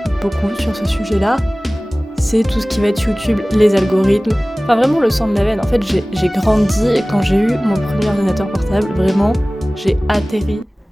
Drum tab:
CC |--------|--------|--------|x-------|
HH |xxxxxxxx|xxxxxxxx|xxxxxxxx|xxxxxxxx|
SD |--o---o-|--o---o-|--o---o-|--o---o-|
BD |o--o-o--|oo-o----|o--ooo--|oo-o----|

CC |--------|
HH |xxxxxxxx|
SD |--o---o-|
BD |o--o-o--|